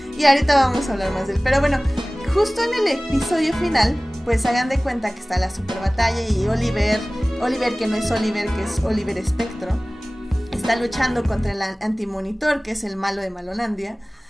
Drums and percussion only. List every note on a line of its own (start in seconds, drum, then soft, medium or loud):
0.12 closed hi-hat medium
0.42 kick loud
0.42 closed hi-hat medium
0.74 cross-stick medium
0.74 snare loud
0.74 closed hi-hat medium
1.05 closed hi-hat medium
1.35 kick loud
1.35 closed hi-hat medium
1.55 closed hi-hat medium
1.66 closed hi-hat medium
1.85 kick medium
1.97 cross-stick loud
1.97 snare loud
1.97 closed hi-hat medium
2.28 kick medium
2.28 closed hi-hat medium
2.59 closed hi-hat medium
2.90 closed hi-hat medium
3.21 cross-stick medium
3.21 snare loud
3.21 closed hi-hat loud
3.52 closed hi-hat medium
3.71 closed hi-hat medium
3.83 kick loud
3.83 closed hi-hat loud
4.13 closed hi-hat medium
4.32 kick medium
4.32 closed hi-hat medium
4.44 cross-stick loud
4.44 snare loud
4.44 closed hi-hat medium
4.75 kick medium
4.75 closed hi-hat medium
5.07 closed hi-hat medium
5.36 kick loud
5.36 closed hi-hat medium
5.68 cross-stick medium
5.68 snare loud
5.68 closed hi-hat loud
5.86 kick loud
5.99 closed hi-hat medium
6.30 kick loud
6.30 closed hi-hat medium
6.50 closed hi-hat medium
6.61 closed hi-hat medium
6.80 kick medium
6.80 closed hi-hat medium
6.91 cross-stick loud
6.91 snare loud
6.91 closed hi-hat medium
7.22 kick medium
7.22 closed hi-hat medium
7.54 closed hi-hat medium
7.84 closed hi-hat medium
8.15 cross-stick medium
8.15 snare loud
8.15 closed hi-hat loud
8.46 closed hi-hat medium
8.77 kick loud
8.77 closed hi-hat loud
8.97 closed hi-hat medium
9.08 closed hi-hat medium
9.27 kick loud
9.27 closed hi-hat medium
9.39 cross-stick loud
9.39 snare loud
9.39 closed hi-hat medium
9.70 kick medium
9.70 closed hi-hat medium
10.02 closed hi-hat medium
10.31 kick loud
10.31 closed hi-hat medium
10.63 cross-stick medium
10.63 snare loud
10.63 closed hi-hat loud
10.94 closed hi-hat medium
11.25 kick loud
11.25 closed hi-hat medium
11.45 closed hi-hat medium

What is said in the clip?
y ahorita vamos a hablar más de él. Pero bueno, justo en el episodio final, pues hagan de cuenta que está la super batalla y Oliver, Oliver que no es Oliver, que es Oliver Espectro, está luchando contra el an- antimonitor, que es el malo de Malolandia.